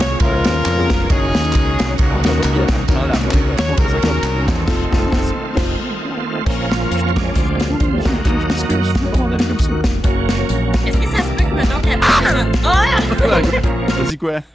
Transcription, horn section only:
0.01 0.19 C#5 medium
0.21 1.06 F4 medium
0.21 1.10 A#4 loud
1.10 1.96 C#4 medium
1.10 1.96 D#4 medium
1.10 1.96 G#4 loud
2.01 2.85 A#3 medium
2.01 2.86 D#4 medium
2.01 2.70 F#4 medium
3.58 3.77 C#5 medium
3.78 4.63 C#4 medium
3.78 4.63 F#4 medium
3.78 4.48 A#4 loud
4.48 5.98 C4 medium
4.48 5.98 D#4 medium
4.48 6.01 A4 medium

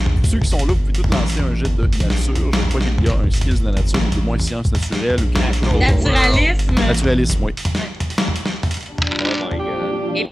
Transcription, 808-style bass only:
0.00 0.23 A#1 medium
0.24 0.40 D2 medium
0.41 1.11 G1 loud
1.12 1.64 A1 medium
1.65 1.99 G1 loud
2.01 3.05 A#1 medium
3.06 3.23 G1 loud
3.24 3.93 G1 loud
3.94 4.46 A1 medium
5.18 5.87 A#1 medium
5.88 6.05 D2 loud
6.06 6.75 G1 loud
6.77 7.28 A1 loud
7.30 7.47 G1 loud

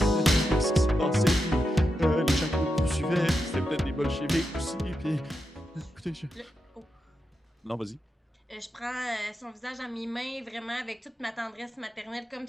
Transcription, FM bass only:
0.01 0.11 G#1 loud
0.26 0.36 G#1 loud
0.51 0.61 G#1 loud
0.89 0.99 G#1 medium
1.14 1.24 G#2 loud
1.27 1.37 G#1 medium
1.52 1.62 B1 medium
1.77 1.87 D#2 loud
2.02 2.12 D#2 loud
2.28 2.38 D#2 loud
2.53 2.63 D#2 loud
2.91 3.01 D#2 loud
3.16 3.26 D#3 loud
3.29 3.39 D#2 medium
3.54 3.64 F#2 medium
3.79 3.89 C#2 loud
4.04 4.14 C#2 loud
4.30 4.40 C#2 loud
4.55 4.65 C#2 loud
4.93 5.03 C#2 loud
5.18 5.28 C#3 loud
5.31 5.41 C#2 loud
5.56 5.66 E2 medium
5.81 5.91 F#1 loud
6.06 6.16 F#1 loud
6.31 6.41 F#1 loud
6.56 6.66 F#1 medium
6.94 7.04 F#1 medium
7.20 7.30 F#2 medium
7.32 7.42 F#1 medium
7.57 7.67 A#1 medium

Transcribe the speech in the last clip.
euh, avec ce qui s'est passé, puis euh, les gens qui nous poursuivaient, puis c'était peut-être des bolcheviks aussi, puis euh, écoutez, je... Le- oh. Non, vas-y. Euh, je prends son visage dans mes mains, vraiment avec toute ma tendresse maternelle, comme